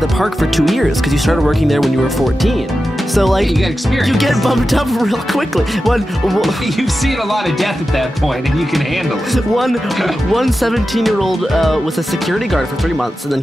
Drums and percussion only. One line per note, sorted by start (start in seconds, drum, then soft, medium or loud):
0.09 kick loud
0.09 closed hi-hat medium
0.09 low conga medium
0.25 closed hi-hat soft
0.38 closed hi-hat medium
0.38 muted conga soft
0.54 closed hi-hat medium
0.54 high conga medium
0.67 snare loud
0.67 clap medium
0.67 closed hi-hat medium
0.67 muted conga soft
0.82 high conga medium
0.96 kick medium
0.96 closed hi-hat medium
1.12 closed hi-hat medium
1.24 kick loud
1.24 closed hi-hat medium
1.24 muted conga soft
1.24 high conga medium
1.40 closed hi-hat soft
1.54 kick medium
1.54 closed hi-hat medium
1.54 muted conga soft
1.69 closed hi-hat soft
1.82 snare loud
1.82 clap medium
1.82 closed hi-hat loud
1.82 muted conga soft
1.82 high conga medium
1.98 high conga medium
1.98 low conga medium
2.11 open hi-hat medium
2.11 muted conga soft
2.27 kick medium
2.27 closed hi-hat medium
2.40 kick loud
2.40 closed hi-hat loud
2.40 muted conga soft
2.40 low conga medium
2.69 closed hi-hat medium
2.84 closed hi-hat medium
2.84 high conga medium
2.98 snare loud
2.98 clap loud
2.98 closed hi-hat medium
3.13 closed hi-hat soft
3.13 high conga medium
3.26 kick loud
3.26 closed hi-hat medium
3.26 muted conga soft
3.26 low conga medium
3.42 closed hi-hat medium
3.56 kick loud
3.56 closed hi-hat medium
3.56 high conga medium
3.71 closed hi-hat soft
3.84 kick loud
3.84 closed hi-hat medium
3.84 muted conga soft
3.84 high conga medium
4.00 closed hi-hat soft
4.13 closed hi-hat loud
4.13 high tom medium
4.13 muted conga soft
4.13 high conga medium
4.29 mid tom medium
4.29 high conga medium
4.29 low conga medium
4.42 mid tom medium
4.42 open hi-hat medium
4.57 closed hi-hat medium
4.57 floor tom medium
4.71 kick loud
4.71 closed hi-hat medium
4.71 low conga medium
4.86 closed hi-hat soft
5.00 closed hi-hat medium
5.00 muted conga soft
5.15 closed hi-hat medium
5.15 high conga medium
5.28 snare loud
5.28 clap medium
5.28 closed hi-hat medium
5.28 muted conga soft
5.44 high conga medium
5.57 kick medium
5.57 closed hi-hat medium
5.57 muted conga soft
5.57 low conga medium
5.72 closed hi-hat medium
5.86 kick loud
5.86 closed hi-hat medium
5.86 muted conga soft
5.86 high conga medium
6.01 closed hi-hat soft
6.15 kick medium
6.15 closed hi-hat medium
6.15 high conga soft
6.30 closed hi-hat soft
6.44 snare loud
6.44 clap medium
6.44 closed hi-hat medium
6.44 high conga medium
6.59 high conga medium
6.59 low conga medium
6.72 closed hi-hat medium
6.88 kick medium
6.88 closed hi-hat medium
7.01 kick medium
7.01 closed hi-hat medium
7.01 muted conga soft
7.01 low conga medium
7.17 closed hi-hat soft
7.30 closed hi-hat medium
7.30 muted conga soft
7.46 closed hi-hat medium
7.46 high conga medium
7.59 snare loud
7.59 clap medium
7.59 closed hi-hat medium
7.59 muted conga soft
7.75 high conga medium
7.88 kick medium
7.88 closed hi-hat medium
7.88 muted conga soft
7.88 low conga medium
8.03 closed hi-hat soft
8.17 kick loud
8.17 closed hi-hat medium
8.17 muted conga soft
8.17 high conga medium
8.32 closed hi-hat soft
8.46 kick medium
8.46 closed hi-hat medium
8.46 muted conga soft
8.46 high conga soft
8.61 closed hi-hat soft
8.75 snare loud
8.75 clap medium
8.75 closed hi-hat medium
8.75 high conga medium
8.91 high conga medium
8.91 low conga medium
9.03 closed hi-hat medium
9.03 muted conga soft
9.19 closed hi-hat medium
9.33 kick medium
9.33 closed hi-hat medium
9.33 muted conga soft
9.33 low conga medium
9.48 closed hi-hat soft
9.61 closed hi-hat medium
9.61 muted conga soft
9.77 closed hi-hat soft
9.77 high conga medium
9.90 snare loud
9.90 clap medium
9.90 closed hi-hat medium
10.06 high conga medium
10.19 kick medium
10.19 closed hi-hat medium
10.19 muted conga soft
10.19 low conga medium
10.34 closed hi-hat soft
10.48 kick loud
10.48 closed hi-hat medium
10.48 high conga medium
10.63 closed hi-hat soft
10.77 kick medium
10.77 closed hi-hat medium
10.77 high conga soft
10.92 closed hi-hat soft
11.06 snare loud
11.06 clap medium
11.06 closed hi-hat medium
11.06 muted conga soft
11.06 high conga medium
11.21 high conga medium
11.21 low conga medium
11.34 closed hi-hat medium
11.34 muted conga soft
11.50 kick medium
11.50 closed hi-hat medium
11.63 kick medium
11.63 closed hi-hat medium
11.63 low conga medium
11.92 closed hi-hat medium
12.07 closed hi-hat soft
12.07 high conga medium
12.21 snare loud
12.21 clap medium
12.21 closed hi-hat medium
12.36 closed hi-hat soft
12.36 high conga medium
12.50 kick medium
12.50 closed hi-hat medium
12.50 muted conga soft
12.50 low conga medium
12.65 closed hi-hat soft
12.79 kick loud
12.79 snare medium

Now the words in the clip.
the park for two years because you started working there when you were 14 so like you get experience. you get bumped up real quickly. One You've seen a lot of death at that point, and you can handle it. one one 17 year old uh, was a security guard for three months and then